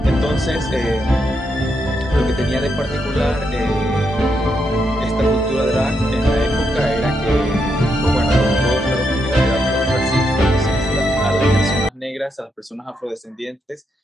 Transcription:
0.04 C2 C3 E3 G3 C4 E4 C5 E5 G6, taiko, impact
0.29 C2 C3 C4 E4, taiko low-mid
0.55 C2 C3 G3 C4 A5
0.81 C2 C3 C4 E4 G5
1.07 C2 C3 E3 C4 E4 E5 A6, taiko
1.34 F5
1.59 C2 C3 G3 C4 E5, taiko low-mid
1.85 C2 C3 C4 E4 B4 B5, taiko low-mid
2.11 G1 G2 A3 B3 A4 B4 D5 G6, taiko
2.37 G1 G2 B3 A4 D5, taiko low-mid
2.63 G1 G2 A3 G4 E5
2.89 G1 G2 B3 A4 D5 F6
3.15 G1 G2 A3 B3 A4 B4 E6, taiko
3.42 G5
3.65 G1 G2 A3 G4 A5 D6, taiko low-mid
3.92 G1 G2 B3 A4 D6, taiko low-mid
4.18 A1 A2 A3 C4 E4 A4 E5 C6, taiko
4.44 A1 A2 C4 A4 D5 D6, taiko low-mid
4.70 A1 A2 A3 E4 E5
4.95 A1 A2 C4 A4
5.21 A1 A2 A3 C4 E4 A4 C5 E6, taiko
5.48 D5
5.73 A1 A2 A3 E4 E5, taiko low-mid
5.99 A1 A2 C4 A4 C5, taiko low-mid
6.25 D1 D2 D3 A3 D4 F4 A4 D5 G6, taiko
6.51 D2 D3 D4 A4 E5, taiko low-mid
6.77 D2 D3 A3 F4 F5 F6
7.02 D2 D3 D4 E4 A4 G5 D6
7.28 D2 D3 A3 D4 F4 A4 F5 D6, taiko
7.54 A5, taiko high
7.80 D2 D3 A3 F4 G5 F6, taiko mid
8.05 D2 D3 D4 A4 F5 A5, taiko low
8.31 C2 C3 G3 C4 E4 G4 C5 E5 G6, taiko
8.57 C2 C3 E4 C5 D5, taiko low-mid
8.84 C2 C3 C4 G4 A6
9.09 C2 C3 E4 C5
9.34 C2 C3 G3 E4 C5 E5 G6, taiko
9.87 C2 C3 C4 G4 A5 C7, taiko low-mid
10.12 C2 C3 E4 C5 D6, taiko low-mid
10.28 A6
10.39 G1 G2 A3 B3 D4 A4 G5 B6, taiko
10.64 G1 G2 D4 A4 E5, taiko low-mid
10.91 G1 G2 B3 G4
11.17 G1 G2 D4 A4 C6
11.42 G1 G2 A3 D4 A4 D5 B6, taiko
11.68 G5

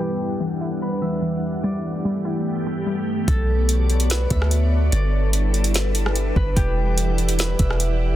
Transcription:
Already playing: G3 B4 D5
0.00 E2 E3 D4 G4 F#5
0.40 E3
0.61 E4
0.82 B4
1.02 E3 E5
1.22 E3
1.63 G2 G3 A3 B3 G4 D5
2.05 G3
2.25 E4
2.67 G3
2.86 G3
3.28 B1 B3 F#4 A4 C#5 D5, kick, closed hi-hat
3.69 closed hi-hat
3.90 closed hi-hat
4.00 closed hi-hat
4.10 B4, snare, closed hi-hat
4.30 D2 E5, kick, closed hi-hat
4.42 cross-stick
4.51 closed hi-hat
4.92 G1 G3 D4 E4 A4 B4 D5, closed hi-hat
5.33 closed hi-hat
5.54 closed hi-hat
5.64 closed hi-hat
5.74 snare, closed hi-hat
5.95 closed hi-hat
6.06 cross-stick
6.16 closed hi-hat
6.36 G1 B4, kick
6.56 E1 E3 E4 G4 D5 F#5, kick, closed hi-hat
6.98 closed hi-hat
7.18 closed hi-hat
7.29 closed hi-hat
7.39 B4, snare, closed hi-hat
7.59 E1 E5, kick, closed hi-hat
7.71 cross-stick
7.80 closed hi-hat

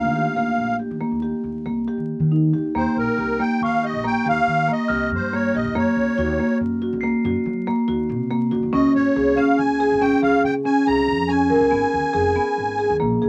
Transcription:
Already playing: F5
0.04 D#3
0.16 G4
0.36 D#2 A#3
0.58 A#1
0.79 G4
0.91 D#3
1.01 A#3
1.11 D#2
1.22 G4
1.44 D#2
1.66 C2 A#3
1.88 G4
1.97 D#3
2.20 D#3
2.32 D#4
2.53 D#2 G4
2.75 D#2 A#3 C5 G5
2.96 A#1 A#4
3.17 C2 G4
3.39 A#3 G5
3.61 D#2 F5 C#6
3.83 G4 D#5
3.93 A#1
4.04 A#3 G5
4.25 D#2 G4 F5
4.47 D#3
4.68 A#3
4.72 D#5
4.88 C2 G4 F6
5.04 A#6
5.11 G2
5.15 C5
5.33 A#3 C#5
5.54 A#1 G4 D#5
5.65 D#2
5.75 F#2 A#3 C#5
5.96 C#2
6.18 D#2 F#4
6.40 A#3
6.60 F#2
6.82 F#4
6.93 C#2
7.01 A#3 C7
7.24 F#2 F#4
7.46 F#3
7.67 A#3
7.88 D#2 F#4
8.09 C3
8.31 A#3
8.51 C#2 F#4
8.63 D#2
8.73 C#2 C#4 D#5
8.95 G#1 C#5
9.16 C2 G#4
9.37 C#4 F5
9.58 C#2 G#5
9.80 G#4
9.92 G#1
10.01 C#4 G5
10.23 C#2 G#4 F5
10.44 C#3 G5
10.65 C#4 G#5
10.87 C2 G#4 A#5
11.08 F2
11.28 C#4 G#5
11.50 G#1 A#4
11.61 C2
11.71 G#1 B3
11.94 D#2
12.13 F1 G#4
12.36 B3
12.58 G#1
12.79 G#4
12.90 D#2
13.00 A#1 A#3
13.22 A#1 G#4

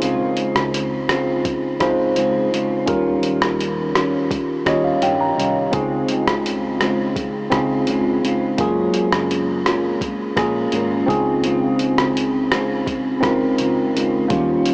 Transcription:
Already playing: C#2 D#4 F4 G#4 C5
0.02 C#3 G#3 C4 F4, closed hi-hat
0.37 closed hi-hat
0.56 C#2, cross-stick
0.74 closed hi-hat
1.09 C#3 G#3 C4 F4, cross-stick, closed hi-hat
1.45 kick, closed hi-hat
1.80 C#2 C#3 G#3 C4 D#4 F4 G#4 C5, kick, cross-stick, closed hi-hat
2.16 C#3 G#3 C4 F4, closed hi-hat
2.52 C#3 G#3 C4 F4, closed hi-hat
2.86 D#2 D#3 G3 C#4 F4 G4 A#4, kick, closed hi-hat
3.23 closed hi-hat
3.42 D#2, cross-stick
3.61 closed hi-hat
3.95 D#3 G3 C#4 F4, cross-stick, closed hi-hat
4.31 kick, closed hi-hat
4.66 D#2 D#3 G3 C#4 F4 G4 C#5 D#5, kick, cross-stick, closed hi-hat
4.84 F5
5.02 G2 D#3 G3 C#4 F4 G5, closed hi-hat
5.21 A#5
5.38 C2 D#3 G3 C#4 F4, closed hi-hat
5.72 C#2 C#3 G#3 C4 D#4 F4 G#4, kick, closed hi-hat
6.08 closed hi-hat
6.27 C#2, cross-stick
6.46 closed hi-hat
6.80 C#3 G#3 C4 F4, cross-stick, closed hi-hat
7.16 kick, closed hi-hat
7.50 C#2 C#3 G#3 C4 D#4 F4 G#4, kick, cross-stick, closed hi-hat
7.87 C#3 G#3 C4 F4, closed hi-hat
8.23 C#3 G#3 C4 F4, closed hi-hat
8.58 F#1 F#3 G#3 A#3 C#4 F4 G#4 A#4, kick, closed hi-hat
8.94 closed hi-hat
9.12 F#1, cross-stick
9.31 closed hi-hat
9.65 G#3 C#4 F4 A#4, cross-stick, closed hi-hat
10.01 kick, closed hi-hat
10.36 A#1 G#3 A#3 C#4 F4 G#4 A#4, kick, cross-stick, closed hi-hat
10.72 G#1 G#3 C#4 F4 A#4, closed hi-hat
11.06 C#2 C#3 G#3 C4 D#4 F4 G#4, kick, closed hi-hat
11.11 F4
11.44 C#3 G#3 C4 F4, closed hi-hat
11.79 closed hi-hat
11.97 C#2, cross-stick
12.17 closed hi-hat
12.52 C#3 G#3 C4 F4, cross-stick, closed hi-hat
12.87 kick, closed hi-hat
13.21 C#2 C#3 G#3 C4 D#4 F4 A#4, kick, cross-stick, closed hi-hat
13.25 C4 F4
13.58 C#3 G#3 C4 F4, closed hi-hat
13.95 C#3 G#3 C4 F4, closed hi-hat
14.28 D#2 D#3 G3 A#3 C#4 F4 G4, kick, closed hi-hat
14.32 F4
14.66 closed hi-hat

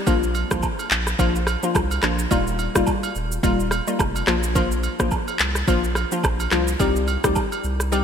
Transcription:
0.07 A#1 F3 A#3 D4 F4, kick, high agogo, shaker
0.23 shaker
0.35 high agogo, shaker
0.51 C2 F3 A#3 D4 F4, kick, cross-stick, shaker
0.63 kick, low woodblock, shaker
0.79 high agogo, shaker
0.91 A#1, clap, shaker
1.07 cross-stick, shaker
1.19 A#1 F3 A#3 D4 F4, kick, high agogo, shaker
1.35 shaker
1.47 cross-stick, high agogo, shaker
1.63 F3 A#3 D4 F4, shaker
1.75 C2, kick, cross-stick, low woodblock, shaker
1.91 high agogo, shaker
2.03 A#1 F3 A#3 D4 F4, cross-stick, clap, shaker
2.19 shaker
2.31 D#1 G3 A#3 D#4 F4, kick, high agogo, shaker
2.47 shaker
2.59 high agogo, shaker
2.75 F1 G3 A#3 D#4 F4, kick, cross-stick, shaker
2.87 kick, low woodblock, shaker
3.03 high agogo, shaker
3.15 D#1, shaker
3.32 shaker
3.43 D#1 G3 A#3 D#4 F4, kick, high agogo, shaker
3.60 shaker
3.71 cross-stick, high agogo, shaker
3.87 G3 A#3 D#4 F4, shaker
3.99 F1, kick, cross-stick, low woodblock, shaker
4.16 high agogo, shaker
4.27 A#1 F3 A#3 D4 F4, cross-stick, clap, shaker
4.43 shaker
4.55 F3 A#3 D4 F4, kick, high agogo, shaker
4.72 shaker
4.83 high agogo, shaker
5.00 A#1 F3 A#3 D4 F4, kick, cross-stick, shaker
5.11 kick, low woodblock, shaker
5.28 high agogo, shaker
5.39 C2, clap, shaker
5.55 cross-stick, shaker
5.67 A#1 F3 A#3 D4 F4, kick, high agogo, shaker
5.84 shaker
5.95 cross-stick, high agogo, shaker
6.12 F3 A#3 D4 F4, shaker
6.23 A#1, kick, cross-stick, low woodblock, shaker
6.40 high agogo, shaker
6.51 C2 F3 A#3 D4 F4, cross-stick, clap, shaker
6.68 shaker
6.80 C2 G3 C4 D#4 G4, kick, high agogo, shaker
6.96 shaker
7.08 high agogo, shaker
7.24 D2 G3 C4 D#4 G4, kick, cross-stick, shaker
7.35 kick, low woodblock, shaker
7.52 high agogo, shaker
7.64 C2, shaker
7.80 cross-stick, shaker
7.92 G3 C4 D#4 G4, high agogo, shaker

